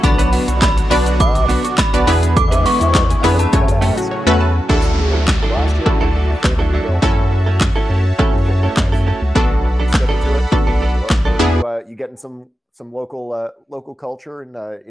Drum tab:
HH |xxoxxxoxxxoxxxox|xxoxxxoxxxox----|----------------|----------------|
SH |xxxxxxxxxxxxxxxx|xxxxxxxxxxxx----|----------------|----------------|
CP |----x-------x---|----x-----------|----x-------x---|----x-------x---|
SD |----o-------o---|----o-----------|----o-------o---|----o-------o---|
BD |o---o---o---o---|o---o---o-------|o---o---o---o---|o---o---o---o---|

HH |----------------|
SH |----------------|
CP |----x-------x---|
SD |----o-------o---|
BD |o---o---o---o---|